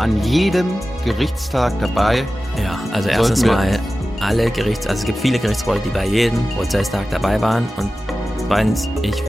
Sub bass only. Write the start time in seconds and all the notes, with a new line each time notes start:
Already playing: C#2
0.81 G#1
0.97 C#2
1.56 C#2
1.68 B1
1.97 B1
3.14 F#1
3.30 B1
3.88 B1
4.01 E1
4.30 E1
5.47 B1
5.63 E1
6.22 E1
6.35 G#1
6.64 G#1
7.80 D#1
7.96 G#1
8.55 G#1
8.67 C#2
8.96 C#2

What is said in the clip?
an jedem Gerichtstag dabei. Ja, also erstens mal alle Gerichts, also es gibt viele Gerichtsreporter, die bei jedem Prozesstag dabei waren und zweitens, ich